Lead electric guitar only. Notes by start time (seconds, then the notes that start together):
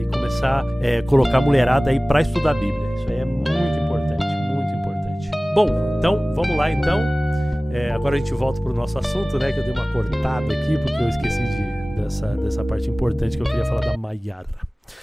Already playing: D5
0.14 D5
1.25 F5
2.36 C5
3.46 D5
4.21 F5
5.33 D#5
6.44 G5
6.83 F#5
9.04 D5
9.41 D5
9.76 A#4
10.13 C5
10.50 D5
10.87 F5
11.24 G5
13.46 D#5
13.83 D#5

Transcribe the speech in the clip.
E começar a é, colocar a mulherada aí para estudar a Bíblia. Isso aí é muito importante, muito importante. Bom, então vamos lá então. É, agora a gente volta para o nosso assunto, né? Que eu dei uma cortada aqui porque eu esqueci de, dessa, dessa parte importante que eu queria falar da Maiara.